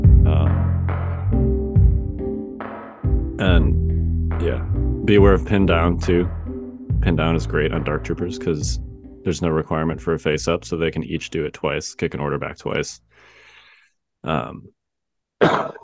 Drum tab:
HH |x-x-x-x-x-x-xxx-|x-x-x-x-x-x-xxx-|x-x-x-x-x-x-xxx-|x-x-x-x-x-x-xxx-|
CP |--x-x-------x---|----x-------x---|--x-x-------x---|----x-------x---|
BD |o-------o-----o-|o-------o-------|o-------o-----o-|o-------o-------|